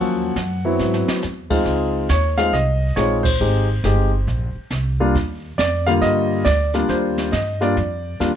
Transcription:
Already playing: D#2 F3 F#3 A#3 C#4 F#5
0.36 F#2, kick, snare, hi-hat pedal
0.65 F#3 B3 C4 E4
0.79 G#2, snare
0.94 snare
1.08 muted upright bass stroke, snare
1.22 E2, snare, hi-hat pedal
1.50 G#3 C4 D#4 F4, kick, crash
1.65 C#2, brush sweep, kick, snare
2.09 D#2 C#5, snare, hi-hat pedal
2.37 G#3 C4 D#4 F4 F5, snare
2.53 C2 D#5, brush sweep, kick, snare
2.96 A#1 G#3 C4 D#4 F4 C#5, kick, snare, hi-hat pedal
3.23 C5, kick, crash
3.40 G#1 G#3 C4 D#4 G4, brush sweep
3.84 G1 G#3 C4 D#4 G4, kick, snare, hi-hat pedal
4.27 A#1, brush sweep, kick, snare
4.55 muted upright bass stroke
4.70 C2, kick, snare, hi-hat pedal
5.00 G3 A#3 D4 F4
5.14 D#2, brush sweep, kick, snare
5.58 F2 D5, kick, snare, hi-hat pedal
5.87 D3 G3 A#3 F4 F5, snare
6.02 G2 D#5, brush sweep, kick, snare
6.45 D2 D5, kick, snare, hi-hat pedal
6.74 G3 A#3 D4 F4, snare
6.89 D#2 C5, brush sweep, kick, snare
7.18 snare
7.32 G2 D#5, kick, snare, hi-hat pedal
7.61 G3 A#3 D4 F4 D5, snare
7.77 F2, brush sweep, kick, snare
8.20 D#2 G3 A#3 D4 F4, snare, hi-hat pedal

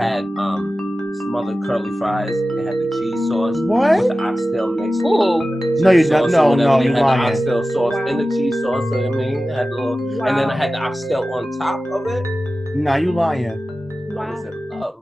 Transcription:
Already playing: D#3 G4
0.13 D4
0.36 G3
0.57 G4
0.79 D4
0.99 G4
1.20 D4
1.42 G3
1.65 G4
1.85 D4
2.06 C3
2.28 A#4
2.50 E4
2.71 A#4
2.92 E4
3.13 A#3
3.33 A#4
3.55 E4
3.76 G3
3.97 A#4
4.19 E4
4.38 A#4
4.59 E4
4.78 A#3
5.00 A#4
5.21 E4
5.40 C3
5.62 A#4
5.83 G4
6.03 A#4
6.24 G4
6.43 A#3
6.65 A#4
6.87 G4
7.08 C3
7.27 A#4
7.49 G4
7.70 A#4
7.91 G4
8.11 A#3
8.31 A#4
8.52 G4
8.73 A2
8.93 C5
9.13 G4
9.35 C5
9.56 G4
9.78 C4
9.99 C5
10.20 G4
10.39 E3
10.60 C5
10.81 G4
11.02 C5
11.22 G4
11.43 C4
11.64 C5
11.85 G4
12.05 G2
12.25 A4
12.46 G4
12.66 A4
12.87 G4
13.07 A3
13.29 A4
13.50 G4
13.69 D3
13.90 A4
14.11 G4
14.32 A4
14.52 G4
14.72 A3

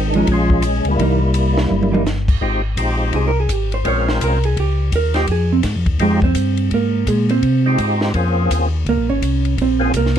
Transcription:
Already playing: G#1 D#3 G#3
0.10 D4, ride
0.15 F3 G#3 C#4 D#4
0.27 A#1, kick, ride
0.32 G#3 C#4 F4
0.50 kick
0.62 hi-hat pedal, ride
0.85 C#2 A#3, ride
0.89 G3 E4
0.99 C2 E3 A#3 D#4, kick, ride
1.34 hi-hat pedal, ride
1.58 snare
1.70 G1, high tom
1.83 high tom
1.92 E3 A#3 D#4, high tom
2.06 snare, hi-hat pedal
2.28 kick, crash
2.41 G#1 G#3 C4 D#4 F4 G4, kick
2.77 A#1 G#3 C4 D#4 F4 G4, kick, hi-hat pedal, ride
3.13 C2 G#4, kick, ride
3.28 A#4
3.40 G#4
3.49 G#1 G4, kick, hi-hat pedal, ride
3.72 C5, ride
3.85 A#1 G#3 C4 C#4 F4 A#4 C#5, kick, ride
4.09 C5, snare
4.21 C2 A#4, kick, hi-hat pedal, ride
4.44 G#4, ride
4.56 C#2 G4, kick, ride
4.92 D#2 A#4, kick, hi-hat pedal, ride
5.14 G#3 C4 D#4 F4 G4, snare, ride
5.27 F2, kick, ride
5.32 G#4
5.52 C4
5.63 G#2, kick, snare, hi-hat pedal, ride
5.76 F2
5.86 D#2, kick, ride
5.99 F2 G#3 C4 D#4 F4 G4 G#4, kick, ride
6.22 C4 C5, kick
6.35 G2, kick, hi-hat pedal, ride
6.57 ride
6.71 G#2 A#3 A#4, kick, ride
7.06 A#2 G#3 G#4, kick, hi-hat pedal, ride
7.29 C4 C5, ride
7.43 C3, kick, ride
7.66 G#3 C4 D#4 F4 G4
7.78 G#2, kick, hi-hat pedal, ride
8.01 snare
8.14 F2 A#3 C4 C#4 F4 G#4, kick, ride
8.50 D#2, kick, hi-hat pedal, ride
8.86 C#2 A#3 A#4, kick, ride
8.97 A#1
9.09 G#1 C#4 C#5
9.22 C2, kick, hi-hat pedal, ride
9.45 ride
9.58 A#1 C4, kick, ride
9.62 C5
9.80 A#3 C4 C#4 F4 G#4
9.94 C2 A#3 A#4, kick, hi-hat pedal, ride
10.06 snare
10.16 ride

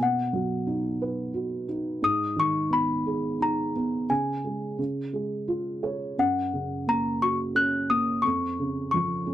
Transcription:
0.00 B2 F#5
0.33 F#3
0.67 D#4
1.02 B4
1.34 F#4
1.68 D#4
2.02 G#2 D#6
2.36 D#3 C#6
2.70 B3 B5
3.06 G#4
3.40 D#4 A#5
3.76 B3
4.09 C#3 G#5
4.44 G#3
4.78 C#3
5.13 G#3
5.48 F4
5.83 C#5
6.18 F#2 F#5
6.53 C#3
6.87 A#3 A#5
7.22 F#4 C#6
7.55 C#4 F#6
7.90 A#3 D#6
8.22 F2 C#6
8.59 C#3
8.91 F3 C#6
9.26 C#4

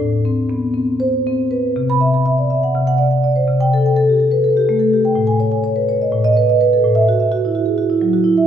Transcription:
0.00 A2
0.25 C4
0.49 B3
0.74 C4
1.00 C5
1.27 C4
1.51 B4
1.76 C3
1.90 B5
2.01 E5
2.14 B5
2.26 E5
2.38 D5
2.50 E5
2.63 F#5
2.75 C3
2.87 F#5
2.98 D5
3.11 F#5
3.24 D5
3.36 C5
3.47 C3
3.61 G5
3.73 A4
3.86 G5
3.96 A4
4.09 G4
4.20 A4
4.31 B4
4.44 A4
4.57 G4
4.69 A3
4.80 A4
4.93 G4
5.05 G5
5.15 A2
5.27 G#5
5.40 C#5
5.52 G#5
5.64 C#5
5.76 B4
5.89 C#5
6.02 D#5
6.12 A2
6.24 D#5
6.37 B4
6.49 D#5
6.61 B4
6.73 A4
6.84 A2
6.95 E5
7.09 F#4
7.20 E5
7.32 F#4
7.45 E4
7.55 F#4
7.66 G#4
7.78 F#4
7.90 E4
8.01 F#3
8.13 F#4
8.24 E4
8.37 E5

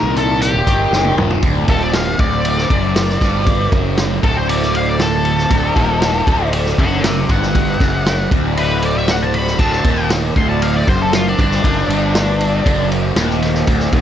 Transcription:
Already playing: D#2 A#2 D#3 A#4
0.03 C2
0.16 A4, closed hi-hat
0.41 G4, closed hi-hat
0.54 D#1
0.67 G1 D#2 A#2 D#3, kick, closed hi-hat
0.91 F#1 D#2 A#2 D#3, snare
1.05 high tom
1.16 D#1, mid tom
1.30 floor tom
1.42 D1 D2, kick, ride
1.68 D#1 D#2 A4, kick, ride
1.83 D5
1.93 F5, snare, ride
2.18 D1 D2 D5, kick, ride
2.45 ride
2.58 snare
2.69 F#1 F#2, kick, ride
2.96 snare, ride
3.09 snare
3.20 G1 G2, kick, snare, ride
3.47 kick, ride
3.71 F#1 F#2, kick, ride
3.98 snare, ride
4.22 D1 D2 A4, kick, ride
4.37 C5
4.49 D5, ride
4.62 snare
4.75 F5, ride
4.89 D5
5.00 A4, snare, ride
5.25 ride
5.38 snare
5.50 D1 D2, kick, ride
5.76 D#1 D#2, kick, ride
6.02 snare, ride
6.27 D1 D2, kick, ride
6.53 ride
6.66 snare
6.78 F#1 F#2 D5 F#5, kick, ride
7.04 C5 E5, snare, ride
7.29 G1 G2 F#5, kick, ride
7.42 snare
7.55 kick, ride
7.80 F#1 F#2, kick, snare, ride
8.06 snare, ride
8.31 D1 D2, kick, ride
8.57 B4, ride
8.82 D5, ride
8.97 E5
9.08 F#5, snare, ride
9.22 A5
9.34 B5, ride
9.47 snare
9.59 D1 D2 A5, kick, crash
9.72 snare
9.84 D#1 D#2, kick, ride
10.10 snare, ride
10.36 D1 D2 C6, kick, ride
10.49 A5
10.62 F5, ride
10.76 D5
10.87 F#1 F#2 C5, kick, ride
11.02 A4
11.13 F4, snare, ride
11.29 D4
11.38 G1 G2 D4, kick, ride
11.52 snare
11.63 F#1 F#2, kick, ride
11.88 G1 G2, ride
12.15 snare, ride
12.41 ride
12.65 F#1 F#2, kick, ride
12.92 ride
13.16 D#1 D#2, snare, ride
13.30 snare
13.42 snare, ride
13.54 snare
13.67 D1 D2, kick, ride
13.80 snare
13.92 D#1 D#2, kick, ride

